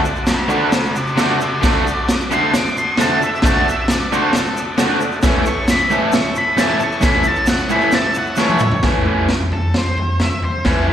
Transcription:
Already playing: F#4 A4 D5
0.05 shaker
0.16 shaker
0.27 F#4 D5, snare, crash, shaker
0.48 D3 A3 D4 F#4 A4 D5, shaker
0.72 F#4 D5, snare, crash, shaker
0.85 shaker
0.96 C5 E5, shaker
1.07 shaker
1.16 D3 A3 D4 F#4 A4, snare, crash, shaker
1.21 C5 E5
1.41 C5, shaker
1.45 E5
1.61 D3 A3 D4 F#4 A4 D5, kick, snare, crash, shaker
1.87 shaker
2.09 snare, crash, shaker
2.21 shaker
2.31 D3 A3 D4 F#4 A4 C6, shaker
2.54 D6, snare, crash, shaker
2.67 shaker
2.77 C6, shaker
2.97 D3 A3 D4 F#4 A4 A5, snare, crash, shaker
3.22 E5, shaker
3.35 shaker
3.42 D3 A3 D4 F#4 A4 A5, kick, snare, crash, shaker
3.69 E5, shaker
3.88 D5, snare, crash, shaker
4.01 shaker
4.12 D3 A3 D4 F#4 A4 C5, shaker
4.33 snare, crash, shaker
4.38 A4
4.46 shaker
4.57 shaker
4.78 D3 A3 D4 F#4 A4, snare, crash, shaker
5.00 shaker
5.12 shaker
5.22 A2 E3 A3 C#4 E4 A4 C#5, kick, snare, crash, shaker
5.46 C#6, shaker
5.68 B5, snare, crash, shaker
5.79 shaker
5.90 A2 E3 A3 C#4 E4 A4, shaker
6.12 C#6, snare, crash, shaker
6.24 shaker
6.35 B5, shaker
6.57 A2 E3 A3 C#4 E4 A4 A5, snare, crash, shaker
6.80 C#6, shaker
6.92 shaker
7.01 A2 E3 A3 C#4 E4 A4, kick, snare, crash, shaker
7.05 B5
7.13 shaker
7.23 shaker
7.28 A5
7.36 shaker
7.46 F#5, snare, crash, shaker
7.59 shaker
7.70 A2 E3 A3 C#4 E4 A4 B5, shaker
7.81 shaker
7.92 A5, snare, crash, shaker
8.14 shaker
8.18 F#5
8.26 shaker
8.36 A2 E3 A3 C#4 E4 A4, snare, shaker
8.41 C#5
8.48 high tom, shaker
8.59 mid tom, shaker
8.71 floor tom
8.83 A2 E3 A3 C#4 E4, kick, snare, floor tom
9.05 A2 E3 A3 C#4 E4, floor tom
9.29 snare, floor tom
9.52 A4, floor tom
9.74 C5, snare, floor tom
9.97 floor tom
10.20 E5, snare, floor tom
10.42 C5, floor tom
10.65 A2 E3 A3 C#4 E4 A4, kick, snare, floor tom
10.87 A2 E3 A3 C#4 E4, floor tom

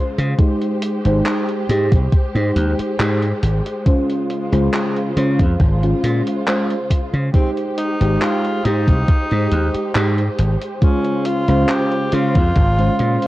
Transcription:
Already playing: C#3 G#3 F4 C5
0.18 C#3, closed hi-hat
0.38 G#3 D#4 G4 C5, kick, closed hi-hat
0.62 closed hi-hat
0.82 closed hi-hat
1.05 G#1 G#3 D#4 G4 C5, closed hi-hat
1.26 clap, closed hi-hat
1.48 closed hi-hat
1.69 G#2 G#3 D#4 G4 C5, closed hi-hat
1.92 C2, kick, closed hi-hat
2.12 kick, closed hi-hat
2.35 G#2 G#3 D#4 G4 C5, closed hi-hat
2.56 D#2, closed hi-hat
2.79 muted slap bass stroke, closed hi-hat
2.99 G#2 G#3 D#4 G4 C5, clap, closed hi-hat
3.22 closed hi-hat
3.43 G#1, closed hi-hat
3.66 closed hi-hat
3.85 C#3 G#3 C#4 F4 C5, kick, closed hi-hat
4.10 closed hi-hat
4.30 closed hi-hat
4.52 C#2 G#3 C#4 F4 C5, closed hi-hat
4.74 clap, closed hi-hat
4.96 closed hi-hat
5.16 C#3 G#3 C#4 F4 C5, closed hi-hat
5.39 F2, kick, closed hi-hat
5.60 G#1, kick, closed hi-hat
5.83 G#3 C#4 F4 C5, closed hi-hat
6.03 A#2, closed hi-hat
6.27 closed hi-hat
6.47 G#3 C#4 F4 C5, clap, closed hi-hat
6.70 closed hi-hat
6.90 kick, closed hi-hat
7.13 C#3, closed hi-hat
7.34 G#3 C4 D#4 G4 C5, kick, closed hi-hat
7.57 closed hi-hat
7.78 D#4, closed hi-hat
8.00 G#1 G#3 D#4 G4 C5, closed hi-hat
8.21 F4, clap, closed hi-hat
8.44 closed hi-hat
8.64 G#2 G#3 D#4 G4 C5, closed hi-hat
8.88 C2, kick, closed hi-hat
9.08 kick, closed hi-hat
9.31 G#2 G#3 D#4 G4 C5, closed hi-hat
9.52 D#2, closed hi-hat
9.74 muted slap bass stroke, closed hi-hat
9.95 G#2 G#3 D#4 G4 C5, clap, closed hi-hat
10.18 closed hi-hat
10.39 G#1, closed hi-hat
10.62 closed hi-hat
10.81 C#3 G#3 C#4 F4 C5, kick, closed hi-hat
11.05 closed hi-hat
11.25 F4, closed hi-hat
11.48 C#2 G#3 C#4 F4 C5, closed hi-hat
11.69 G4, clap, closed hi-hat
11.92 closed hi-hat
12.12 C#3 G#3 C#4 F4 C5, closed hi-hat
12.35 F2, kick, closed hi-hat
12.56 G#1, kick, closed hi-hat
12.78 G#3 C#4 F4 C5, closed hi-hat
12.99 A#2, closed hi-hat
13.22 closed hi-hat

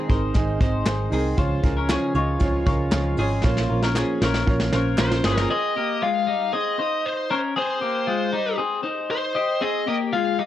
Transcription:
Already playing: D#3 C4 D#4 G#4 A#4 C5 D#5
0.08 G#1 G#3 C4 D#4 G#4 A#4 C5, kick, closed hi-hat
0.34 G#1 G#2 D#3 G#3 C4 D#4 G#4 D#5, kick, snare, closed hi-hat
0.59 G#1 G#3 C4 D#4 G#4 C5 D#5, kick, closed hi-hat
0.85 G#1 D#3 G#3 C4 D#4 G#4 C5, snare, clap, closed hi-hat
1.11 C2 G#3 C4 D#4 G#4 A#4, open hi-hat
1.37 C#2 C#3 F3 G#3 C#4 F4 G#4 C5 C#5, kick, closed hi-hat
1.63 C#2 F3 G#3 C#4 F4 G#4 A#4, kick, closed hi-hat
1.77 C#4 A#4
1.89 C#3 F3 G#3 C#4 F4 G#4 C#5, snare, clap, closed hi-hat
2.15 C#2 F3 G#3 C#4 F4 G#4 C#5 D#5, closed hi-hat
2.39 C#2 C#3 F3 G#3 C#4 F4 G#4 C#5, kick, closed hi-hat
2.65 C#2 F3 G#3 C#4 F4 G#4 A#4 C#5, kick, closed hi-hat
2.91 C#2 C#3 F3 G#3 C#4 F4 G#4 C#5, snare, clap, closed hi-hat
3.17 G#1 F3 G#3 C4 C#4 F4 G#4 C#5, open hi-hat
3.43 A#1 A#2 F3 A#3 C#4 F4 A#4 C5 C#5, kick, snare
3.57 snare
3.69 A#1 A#3 C#4 F4 A#4 C#5
3.73 F3
3.82 C#4 A#4, snare
3.94 A#2 F3 A#3 C#4 F4 G#4 A#4 C#5, snare, clap
4.21 A#1 F3 A#3 C#4 F4 A#4 C5, snare
4.34 snare
4.46 A#1 A#2 F3 A#3 C#4 F4 A#4 C#5, kick
4.60 snare
4.72 A#1 F3 A#3 C#4 F4 A#4 C5, snare
4.98 A#1 A#2 F3 A#3 C#4 F4 A#4 C5, snare, clap
5.11 snare
5.24 G1 F3 A#3 C4 C#4 F4 G#4 A#4 C#5, snare
5.38 snare
5.51 C4 G#4 D#5
5.76 A#3 G4
6.02 G#3 F4 F5
6.27 G3 D#4
6.53 C4 G#4 D#5
6.79 D#4 C5
7.06 C5
7.31 C#4 A#4 C5
7.56 C4 G#4 C5
7.81 A#3 G4
8.07 G#3 F4
8.33 G3 D#4
8.58 C4 G#4
8.83 D#4 C5
9.11 C5
9.35 G4 D#5
9.61 C4 G#4 D#5
9.87 A#3 G4 D#5
10.13 G#3 F4 F5
10.39 G3 D#4 F5

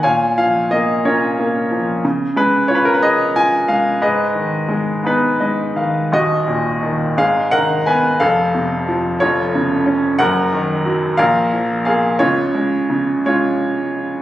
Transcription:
0.03 A#2 C#5 F5 G#5
0.38 F3 F5
0.71 A#3 D#5
1.05 C#4 F4 A#4 C#5
1.39 A#3
1.71 F3
2.05 C#3
2.36 G#3 B4
2.68 F4 C#5
2.75 B4
2.85 A#4
2.94 B4
3.02 G#4 D#5
3.35 F4 G#5
3.68 G#3 F5
4.01 G#2 G#4 B4 D#5
4.35 D#3
4.69 G#3
5.04 B3 D#4 B4
5.40 G#3 D#5
5.76 D#3 F5
6.12 D#1 D#2 F#4 D#5
6.48 A#2
6.83 D#3
7.17 G#1 G#2 G#4 F5
7.51 D#3 A#4 F#5
7.86 B3 B4 G#5
8.20 F1 F2 A4 F5
8.55 C3
8.88 F3
9.20 F1 F2 F4 C#5
9.55 C#3
9.86 C#4
10.19 F#1 F#2 A#4 F#5
10.53 D#3
10.86 F#3
11.17 A#1 A#2 A#4 F5
11.53 F3
11.85 A#3 G#4 F5
12.19 C#2 C#3 F4 C#5
12.55 G#3
12.90 C#3
13.26 G#3 F4 C#5

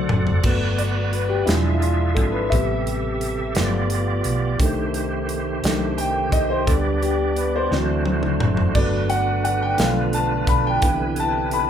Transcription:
Already playing: D3 A3 D4 F#4 A4 C5 D5 F#5
0.09 F#1, mid tom
0.27 floor tom
0.43 G1 F#3 A3 B3 F#4 B4 D5, kick, crash
0.78 D5, closed hi-hat
1.13 B4, closed hi-hat
1.29 G4
1.45 E1 F3 G#3 D4 E4 F4 G#4 E5, snare, closed hi-hat
1.74 E4
1.80 F4, closed hi-hat
2.14 G#1 A4, kick, closed hi-hat
2.31 B4
2.50 A1 C3 G3 B3 G4 A4 E5, kick, closed hi-hat
2.87 closed hi-hat
3.21 closed hi-hat
3.55 G1 F3 A3 B3 F4 D5, snare, closed hi-hat
3.90 closed hi-hat
4.24 B1, closed hi-hat
4.59 C2 D#3 A3 D4 C5, kick, closed hi-hat
4.94 closed hi-hat
5.29 closed hi-hat
5.63 C2 D#3 A3 D4, snare, closed hi-hat
5.98 G5, closed hi-hat
6.32 C2 D#5, kick, closed hi-hat
6.50 C5
6.67 D2 D3 G3 B3 D4 A4 D5, kick, closed hi-hat
7.02 G4, closed hi-hat
7.36 B4, closed hi-hat
7.56 C5
7.71 D2 E3 F#3 A3 C4 F#4 C5 D5, snare
8.06 high tom
8.23 mid tom
8.40 F#1, mid tom
8.57 floor tom
8.74 G1 D3 F#3 A3 B3 D4 B4 D5, kick, splash
9.09 F#5, closed hi-hat
9.44 F#5, closed hi-hat
9.62 G5
9.78 B1 F3 A3 B3 D4 F4 F5, snare, closed hi-hat
10.13 A5, closed hi-hat
10.47 B1 B5, kick, closed hi-hat
10.67 G5
10.82 C2 C3 E3 B3 D4 E4, kick, closed hi-hat
11.16 A5, closed hi-hat
11.51 B5, closed hi-hat

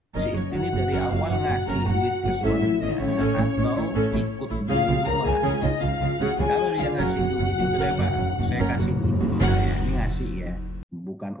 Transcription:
0.14 F#1 F#2 C#4 D#4 A#4 D#5
0.33 F#1 F#2 A#3 C#4 F#4 C#5
0.51 F#1 F#2 F#3 C#4 F#4 F#5
0.72 F#1 F#2 A#3 F#4
0.91 F#1 F#2 C#4 A#4
1.09 F#1 F#2 A#3 F4 F#4 F5
1.29 F#1 F#2 F#3 C#4 F#4 F#5
1.48 F#1 F#2 A#3 F#4
1.66 F#1 F#2 C#4 A#4 A#5
1.85 F#1 F#2 A#3 F#4 F#5
2.23 F#1 F#2 A#3 F#4 F#5
2.43 A1 A2 C#4 E4 A4 E5
2.62 A1 A2 A3 E4
2.81 A1 A2 E3 C#4 D#4 D#5
2.99 A1 A2 A3 C#4 E4 C#5
3.18 A1 A2 C#4 A4
3.37 A1 A2 A3 E4
3.57 A1 A2 E3 C#4
3.75 A1 A2 A3 E4
3.94 A1 A2 C#4 A4
4.12 A1 A2 A3 E4
4.50 A1 A2 A3 E4
4.68 C#2 C#3 C#4 F4 G#4 F5
4.87 C#2 C#3 G#3 F4
5.06 C#2 C#3 F3 C#4 A#4 A#5
5.23 C#2 C#3 G#3 F4 G#4 G#5
5.43 C#2 C#3 C#4 G#4
5.62 C#2 C#3 G#3 D#4 F4 D#5
5.81 C#2 C#3 F3 C#4 F4 F5
6.00 C#2 C#3 G#3 F4
6.19 C#2 C#3 C#4 F#4 G#4 F#5
6.39 C#2 C#3 G#3 F4 G#4 G#5
6.78 C#2 C#3 G#3 F4 F5
6.98 F#1 F#2 C#4 F#4 A#4 F#5
7.07 F#2
7.14 F#2
7.18 F#1 F#2 A#3 F#4
7.29 F#2
7.37 F#1 F#2 F#3 C#4
7.44 F#2
7.52 F#2
7.59 F#1 F#2 A#3 F#4
7.68 F#2
7.76 F#1 F#2 C#4 A#4
7.84 F#2
7.92 F#2
7.98 F#1 F#2 A#3 F#4
8.08 F#2
8.16 F#1 F#2 F#3 C#4
8.24 F#2
8.32 F#2
8.38 F#1 F#2 A#3 F#4
8.48 F#2
8.56 F#2 C#4 A#4
8.60 F#1
8.65 F#2
8.73 F#2
8.79 F#1 F#2 A#3 F#4
8.88 F#2
8.96 F#2
9.04 F#2
9.13 F#2
9.20 F#1 F#2 A#3 F#4
9.29 F#2
9.40 F#1 F#2 C#4 F#4 A#4 F#5, concert bass drum, crash

